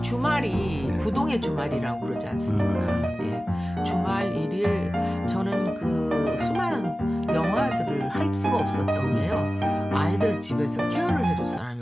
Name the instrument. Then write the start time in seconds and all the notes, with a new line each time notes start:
grand piano
Already playing: A#1 A#2 A#4 A#5
0.24 F3 A#3 D4
0.53 F1 F2
0.83 F3 A#3 D4
0.98 C5
1.12 D#2 G3
1.42 G3 A#3 D#4 A#4
1.58 D5
1.72 A#2 D#5
1.86 F5
2.01 G3 A#3 D#4
2.16 D#5
2.30 D#2 G3
2.60 G3 A#3 D#4 D5
2.75 C5
2.88 A#2 D5
3.03 D#5
3.19 G3 A#3 D#4
3.33 F5
3.47 F2
3.77 G#3 A#3 D4 F#5
3.91 F5
4.06 A#2
4.21 D5
4.35 G#3 A#3 D4
4.64 F2 D5
4.94 G#3 A#3 D4 F5
5.24 A#2
5.52 G#3 A#3 D4 D5
5.67 D#5
5.82 D#2 G3
6.11 G3 A#3 D#4 D5
6.27 D#5
6.40 A#2 F5
6.55 G5
6.70 G3 A#3 D#4
6.84 F5
6.99 D#2 G3
7.28 G3 A#3 D#4 D#5
7.44 D5
7.57 A#2 D#5
7.71 F5
7.86 G3 A#3 D#4
8.01 G5
8.15 G2
8.44 G3 A#3 D#4 G#5
8.59 G5
8.74 G2
8.88 D#5
9.03 G3 A#3 D#4
9.32 G2 D#5
9.62 G3 A#3 D#4 G5
9.91 G2
10.20 G3 A#3 D#4 D#5
10.50 A#2 D4
10.79 F3 A#3 D4 D5
10.95 F5
11.09 F2 G5
11.24 G#5
11.38 F3 A#3 D4
11.53 G5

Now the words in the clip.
주말이 네. 부동의 주말이라고 그러지 않습니까? 네. 예. 주말 일일 저는 그 수많은 영화들을 할 수가 없었던 게요. 음. 아이들 집에서 케어를 해줄 사람이